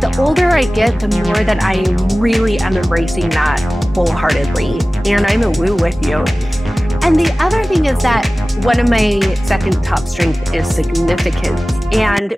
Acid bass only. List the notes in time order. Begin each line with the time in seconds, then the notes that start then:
0.01 F2
0.26 F3
0.51 G#2
0.75 F2
0.87 F2
1.11 F3
1.24 F3
1.36 F3
1.49 F2
1.60 G#2
1.73 F3
1.85 F2
2.10 F3
2.34 G#2
2.59 F2
2.72 F2
2.97 F3
3.21 G#2
3.46 F2
3.57 F2
3.82 F3
4.06 G#2
4.31 F2
4.44 F2
4.69 F3
4.93 G#2
5.18 F2
5.29 F2
5.54 F3
5.79 G#2
6.03 F2
6.16 F2
6.41 F3
6.65 G#2
6.90 F2
7.01 F2
7.26 F3
7.51 G#2
7.75 F2
7.88 F2
8.13 F3
8.38 G#2
8.62 F2
8.74 F2
8.98 F3
9.23 G#2
9.47 F2
9.60 F2
9.72 F2
9.97 F3
10.21 G#2
10.46 F2
10.59 F2
10.83 F3
11.08 G#2
11.33 F2
11.44 F2
11.69 F3
11.93 G#2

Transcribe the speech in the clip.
the older I get, the more that I really am embracing that wholeheartedly. And I'm a woo with you. And the other thing is that one of my second top strength is significance. And